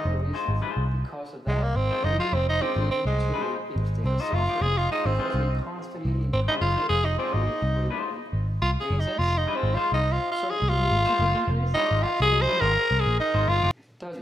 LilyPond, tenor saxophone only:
\new Staff \with { instrumentName = "Tenor saxophone" } { \time 4/4 \key f \dorian \tempo 4 = 105 ees'16 r2 r16 aes16 bes16 c'8 ees'16 f'16 | c'16 ees'16 c'8 c'16 aes4 r8. c'16 ees'16 f'8 | aes'16 f'16 ees'16 c'4 r4 r16 c'16 ees'16 f'8 | aes'16 ees'16 c'16 ees'4 r4 r16 \tuplet 3/2 { f'8 aes'8 ees'8 } |
\tuplet 3/2 { f'8 ees'8 c'8 f'8 ees'8 f'8 f'8 aes'8 f'8~ } f'4~ | f'16 r16 ees'8 \tuplet 3/2 { f'8 aes'8 c''8 bes'4 aes'8 } ees'8 f'8 | }